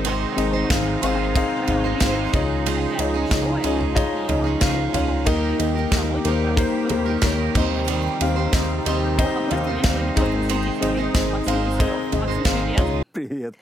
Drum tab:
CC |----------------|----------------|--------------x-|----------------|
RD |x-x-x-x-x-x-x-x-|x-x-x-x-x-x-x-x-|x-x-x-x-x-x-x---|x-x-x-x-x-x-x-x-|
SD |----o-------o---|----o-------o---|----o-------o---|----o-------o---|
FT |----------o---o-|-------o--o---o-|----------o---o-|----------o---o-|
BD |----o---o---o-o-|----o---o---o---|o---o---o---o-o-|----o---o---o-o-|

CC |----------------|
RD |x-x-x-x-x-x-x-x-|
SD |----o-------o---|
FT |----------o---o-|
BD |----o---o---o-o-|